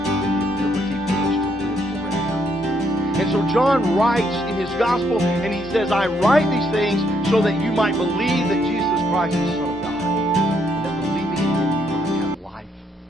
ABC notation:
X:1
M:6/8
L:1/16
Q:3/8=58
K:C
V:1 name="Steel-string acoustic guitar"
[G,,D,G,B,DG] [G,B,DG]2 [G,B,DG] [G,B,DG]2 [G,,D,G,B,DG] [G,B,DG]2 [G,B,DG] [G,B,DG]2 | [C,G,DEG] [DEG]2 [DEG] [G,DEG]2 [C,G,DEG] [DEG]2 [DEG] [G,DEG]2 | [F,CFG] [CFG]2 [CFG] [F,CFG]2 [F,CFG] [CFG]2 [CFG] [F,CFG]2 | [C,G,DEG] [DEG]2 [DEG] [G,DEG]2 [C,G,DEG] [DEG]2 [DEG] [G,DEG]2 |
[D,F,DFA] [DFA]2 [DFA] [F,DFA]2 [D,F,DFA] [DFA]2 [DFA] [F,DFA]2 | [C,G,DEG] [DEG]2 [DEG] [G,DEG]2 [C,G,DEG] [DEG]2 [DEG] [G,DEG]2 |]
V:2 name="Twelve-string acoustic guitar"
[B,DG] B, G B, G D [B,G] B, G B, G D | E, D G C D C E, D G C D C | F, F G C F C F, F G C F C | E, D G C D C E, D G C D C |
F, D A A, D A, F, D A A, D A, | E, D G C D C E, D G C D C |]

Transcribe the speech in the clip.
and the ability for us to live forever. And so John writes in his gospel, and he says, I write these things so that you might believe that Jesus Christ is the Son of God, and that believing in him you might have life,